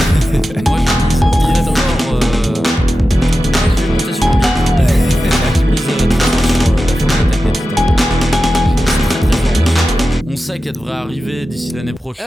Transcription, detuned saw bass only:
0.00 0.18 D1 medium
0.33 0.41 E1 loud
0.66 0.95 E1 medium
0.99 1.29 E1 loud
1.33 1.62 E1 loud
1.66 1.95 D1 medium
2.11 2.45 E1 loud
2.44 2.73 E2 loud
2.78 3.07 E1 medium
3.11 3.40 E1 loud
3.44 3.73 D1 medium
3.88 3.97 E1 loud
4.21 4.51 E1 medium
4.55 4.84 E1 loud
4.88 5.18 E1 loud
5.22 5.51 D1 medium
5.66 5.75 E1 loud
5.99 6.29 E1 medium
6.33 6.62 E1 loud
6.66 6.95 E1 loud
6.99 7.29 D1 medium
7.44 7.52 E1 loud
7.77 8.07 E1 medium
8.10 8.40 E1 loud
8.44 8.73 E1 loud
8.77 9.06 D1 medium
9.22 9.56 E1 loud
9.55 9.84 E2 loud
9.88 10.17 E1 medium

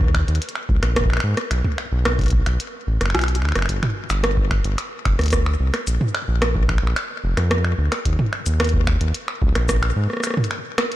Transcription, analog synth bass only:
0.00 0.24 D#2 loud
0.28 0.39 D#2 loud
0.69 0.80 C#2 medium
0.83 1.19 A#1 loud
1.24 1.35 G#2 medium
1.51 1.62 B1 loud
1.92 2.42 B1 loud
2.46 2.57 B1 loud
2.87 2.98 A1 medium
3.01 3.14 F#1 loud
3.14 3.43 B1 medium
3.42 3.53 D2 medium
3.55 3.66 F#1 loud
3.69 3.80 G1 loud
4.10 4.60 G1 loud
4.64 4.76 G1 loud
5.05 5.16 F1 medium
5.19 5.56 D2 loud
5.60 5.71 C2 loud
5.87 5.98 A#1 loud
6.28 6.79 A#1 loud
6.83 6.94 A#1 loud
7.24 7.35 F1 medium
7.37 7.74 F2 loud
7.78 7.89 D2 medium
8.05 8.16 D#2 loud
8.46 8.97 D#2 loud
9.01 9.12 D#2 medium
9.42 9.53 C#2 loud
9.55 9.92 A#1 loud
9.96 10.07 G#2 medium

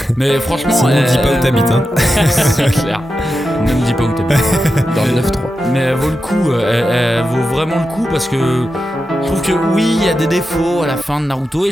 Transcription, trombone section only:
0.47 0.64 D3 medium
0.66 0.98 D3 medium
1.01 1.50 F3 medium
1.53 1.69 A#3 loud
1.72 1.80 G3 medium
1.91 2.22 F3 medium
2.25 2.33 F3 medium
2.42 2.50 E3 medium
2.59 2.83 D3 medium
3.29 3.45 D3 medium
3.46 3.79 D3 medium
3.82 4.35 E3 loud
4.35 4.51 A3 loud
4.53 4.61 G3 medium
4.70 5.03 E3 medium
5.06 5.22 E3 medium
5.23 5.31 G3 medium
5.41 5.65 G3 medium
8.93 9.01 C#3 medium
9.10 9.43 C#3 medium
9.45 9.94 E3 loud
9.97 10.15 A3 loud
10.16 10.32 D3 medium
10.33 10.41 F3 medium
10.51 10.59 E3 medium
10.69 11.02 D3 medium

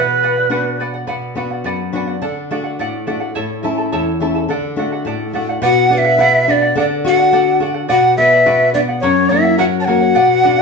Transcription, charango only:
0.00 0.21 B4 medium
0.00 0.22 D5 medium
0.00 0.22 F#5 medium
0.23 0.37 B4 medium
0.23 0.37 D5 medium
0.23 0.35 F#5 medium
0.37 0.50 D5 soft
0.37 0.50 F#5 soft
0.51 0.79 B4 medium
0.51 0.79 D5 medium
0.51 0.79 F#5 medium
0.80 0.94 B4 medium
0.80 0.94 D5 medium
0.80 0.93 F#5 medium
0.94 1.06 D5 soft
0.94 1.07 F#5 medium
1.07 1.35 B4 medium
1.07 1.36 D5 medium
1.07 1.36 F#5 medium
1.36 1.50 B4 medium
1.36 1.51 D5 medium
1.36 1.50 F#5 medium
1.51 1.64 D5 soft
1.51 1.65 F#5 medium
1.65 1.93 B4 medium
1.65 1.94 D5 medium
1.65 1.94 F#5 medium
1.94 2.08 B4 medium
1.94 2.08 D5 medium
1.94 2.06 F#5 medium
2.07 2.21 D5 soft
2.07 2.21 F#5 soft
2.22 2.50 A4 medium
2.22 2.50 D5 medium
2.22 2.50 F#5 medium
2.51 2.65 A4 medium
2.51 2.65 D5 medium
2.51 2.63 F#5 medium
2.64 2.79 D5 soft
2.64 2.78 F#5 medium
2.79 3.06 A4 medium
2.79 3.06 D5 medium
2.79 3.07 F#5 medium
3.07 3.21 A4 medium
3.07 3.21 D5 medium
3.07 3.19 F#5 medium
3.20 3.36 D5 soft
3.20 3.35 F#5 soft
3.35 3.62 E4 medium
3.35 3.63 A4 medium
3.35 3.63 C#5 medium
3.35 3.61 E5 medium
3.35 3.63 A5 medium
3.63 3.78 E4 medium
3.63 3.78 A4 medium
3.63 3.77 E5 medium
3.63 3.77 A5 medium
3.78 3.92 E4 soft
3.78 3.92 A4 soft
3.78 3.92 A5 medium
3.92 4.20 E4 medium
3.92 4.20 A4 medium
3.92 4.21 C#5 medium
3.92 4.19 E5 medium
3.92 4.21 A5 medium
4.20 4.35 E4 medium
4.20 4.34 A4 medium
4.20 4.35 E5 medium
4.20 4.34 A5 medium
4.35 4.50 E4 soft
4.35 4.48 A4 soft
4.35 4.49 A5 soft
4.50 4.76 A4 medium
4.50 4.77 D5 medium
4.50 4.78 F#5 medium
4.78 4.92 A4 medium
4.78 4.92 D5 medium
4.78 4.91 F#5 medium
4.92 5.06 D5 soft
4.92 5.06 F#5 medium
5.06 5.33 A4 medium
5.06 5.34 D5 medium
5.06 5.34 F#5 medium
5.34 5.48 A4 medium
5.34 5.49 D5 medium
5.34 5.48 F#5 medium
5.49 5.61 D5 soft
5.49 5.61 F#5 soft
5.62 5.90 B4 medium
5.62 5.90 D5 medium
5.62 5.91 F#5 medium
5.91 6.05 B4 medium
5.91 6.05 D5 medium
5.91 6.03 F#5 medium
6.05 6.19 D5 soft
6.05 6.19 F#5 medium
6.20 6.47 B4 medium
6.20 6.47 D5 medium
6.20 6.48 F#5 medium
6.48 6.62 B4 medium
6.48 6.62 D5 medium
6.48 6.61 F#5 medium
6.62 6.76 D5 soft
6.62 6.76 F#5 soft
6.77 7.04 A4 medium
6.77 7.05 D5 medium
6.77 7.05 F#5 medium
7.05 7.18 A4 medium
7.05 7.18 D5 medium
7.05 7.16 F#5 medium
7.18 7.32 D5 soft
7.18 7.32 F#5 medium
7.33 7.59 A4 medium
7.33 7.61 D5 medium
7.33 7.61 F#5 loud
7.60 7.75 A4 medium
7.60 7.74 D5 medium
7.60 7.73 F#5 medium
7.74 7.87 D5 soft
7.74 7.88 F#5 medium
7.88 8.16 B4 medium
7.88 8.17 D5 medium
7.88 8.18 F#5 medium
8.18 8.32 B4 medium
8.18 8.32 D5 medium
8.18 8.31 F#5 medium
8.32 8.45 D5 soft
8.32 8.45 F#5 medium
8.46 8.74 B4 medium
8.46 8.75 D5 medium
8.46 8.75 F#5 medium
8.75 8.89 B4 medium
8.75 8.89 D5 medium
8.75 8.87 F#5 medium
8.89 9.03 D5 soft
8.89 9.03 F#5 medium
9.03 9.29 A#4 medium
9.03 9.30 C#5 medium
9.03 9.30 F#5 medium
9.30 9.45 A#4 medium
9.30 9.44 C#5 medium
9.30 9.42 F#5 medium
9.44 9.57 C#5 soft
9.44 9.58 F#5 medium
9.58 9.86 A#4 medium
9.58 9.86 C#5 medium
9.58 9.87 F#5 medium
9.87 10.02 A#4 medium
9.87 10.01 C#5 medium
9.87 9.99 F#5 medium
10.00 10.16 C#5 soft
10.00 10.14 F#5 medium
10.15 10.41 B4 medium
10.15 10.42 D5 medium
10.15 10.43 F#5 medium
10.43 10.58 B4 medium
10.43 10.57 D5 medium
10.43 10.56 F#5 medium
10.57 10.62 D5 soft
10.57 10.62 F#5 medium

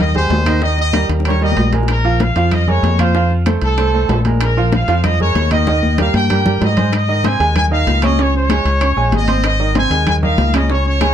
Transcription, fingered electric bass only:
0.00 0.27 D#2 loud
0.30 1.04 D#2 medium
1.09 1.53 D#2 loud
1.57 2.30 A#1 loud
2.36 2.80 F2 medium
2.83 3.56 F2 loud
3.62 4.06 C2 medium
4.09 4.82 A#1 loud
4.88 5.32 F2 loud
5.35 6.08 D#2 medium
6.14 6.58 G2 medium
6.61 7.34 G#2 loud
7.40 7.84 D#2 medium
7.87 8.60 C#2 medium
8.65 8.94 C#2 medium
8.96 9.11 A#1 medium
9.12 9.85 G#1 loud
9.90 10.34 D#2 loud
10.38 11.11 C#2 loud

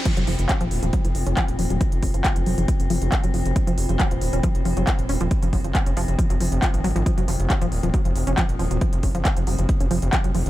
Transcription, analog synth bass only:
0.17 0.25 F1 medium
0.27 0.36 F1 loud
0.39 0.46 F1 medium
0.61 0.68 D#1 medium
0.71 0.80 D#1 medium
0.83 0.90 D#1 medium
1.05 1.12 F1 medium
1.15 1.23 F1 loud
1.26 1.34 F1 medium
1.48 1.56 D#1 medium
1.59 1.67 D#1 medium
1.70 1.78 D#1 medium
1.92 2.00 F1 medium
2.03 2.11 F1 loud
2.14 2.22 F#1 medium
2.36 2.44 F1 medium
2.46 2.55 F1 medium
2.58 2.65 F1 medium
2.80 2.87 F1 medium
2.90 2.99 F1 loud
3.02 3.09 F1 medium
3.24 3.31 F1 medium
3.34 3.42 F1 medium
3.46 3.53 F1 medium
3.68 3.75 F1 medium
3.78 3.86 F1 loud
3.89 3.97 F1 medium
4.11 4.19 D#1 medium
4.22 4.30 D#1 loud
4.33 4.41 D#1 medium
4.55 4.63 F1 medium
4.65 4.74 F1 loud
4.77 4.84 F1 medium
4.99 5.06 D#1 medium
5.09 5.18 D#1 loud
5.21 5.28 D#1 loud
5.42 5.50 F1 medium
5.53 5.61 F1 loud
5.64 5.72 F#1 medium
5.86 5.94 F1 medium
5.97 6.05 F1 medium
6.08 6.16 F1 medium
6.30 6.38 F1 medium
6.40 6.49 F1 loud
6.52 6.60 F1 medium
6.74 6.81 G#1 medium
6.84 6.93 G#1 loud
6.96 7.03 G#1 medium
7.18 7.25 F1 medium
7.28 7.36 F1 loud
7.39 7.47 F1 medium
7.61 7.69 D#1 medium
7.72 7.80 D#1 loud
7.83 7.91 D#1 loud
8.05 8.13 F1 medium
8.16 8.24 F1 loud
8.27 8.35 F1 medium
8.49 8.57 D#1 medium
8.59 8.68 D#1 loud
8.71 8.79 D#1 medium
8.93 9.00 F1 medium
9.03 9.12 F1 loud
9.15 9.22 F#1 medium
9.37 9.44 F1 medium
9.47 9.55 F1 medium
9.59 9.66 F1 loud
9.81 9.88 F1 medium
9.91 9.99 F1 loud
10.02 10.10 F1 medium
10.24 10.32 F1 medium
10.35 10.43 F1 medium
10.46 10.50 F1 medium

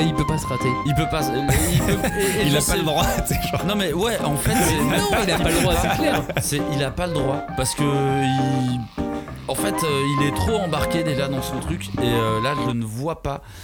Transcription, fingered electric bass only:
0.00 0.18 C2 loud
0.30 0.54 G2 loud
0.60 0.84 G2 medium
0.90 1.38 C2 medium
1.50 1.74 G2 medium
1.79 2.04 G2 medium
2.09 2.57 F2 loud
2.69 2.93 C2 medium
2.99 3.24 C2 medium
3.29 3.77 F2 loud
3.89 4.13 C2 medium
4.20 4.44 C2 medium
4.49 4.97 G2 medium
5.09 5.33 D2 loud
5.39 5.63 D2 medium
5.69 6.17 G2 medium
6.29 6.53 D2 loud
6.58 6.82 D2 medium
6.89 7.37 G1 medium
7.49 7.61 D2 medium
7.78 8.02 D2 medium
8.08 8.56 G1 medium
8.69 8.81 D2 medium
8.98 9.22 D2 medium
9.28 9.76 C2 loud
9.88 10.00 G2 medium
10.18 10.42 G2 medium
10.48 10.96 F2 loud
11.08 11.20 C2 medium
11.38 11.62 C2 medium
11.68 12.16 G2 medium
12.28 12.40 D2 medium
12.58 12.74 D2 medium

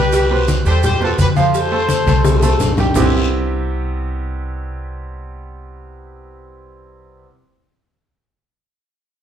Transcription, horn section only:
0.00 0.45 G4 medium
0.00 0.44 B4 loud
0.67 0.83 A4 medium
0.67 0.83 C5 loud
0.84 1.00 G4 medium
0.84 1.00 C5 loud
1.04 1.11 F4 medium
1.04 1.11 A4 loud
1.21 1.29 G4 medium
1.21 1.29 B4 loud
1.40 2.58 A4 medium
1.40 2.58 C5 loud

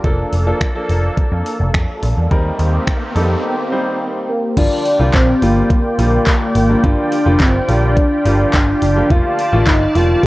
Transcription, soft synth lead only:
4.29 4.55 A#3 medium
4.57 5.15 D4 loud
5.14 5.44 C4 medium
5.42 6.55 A#3 loud
6.55 6.85 A#3 medium
6.84 7.42 D4 loud
7.40 7.70 C4 loud
7.69 8.81 D4 loud
8.82 9.12 D4 loud
9.10 9.66 F4 loud
9.67 9.97 D#4 loud
9.95 10.25 F4 loud

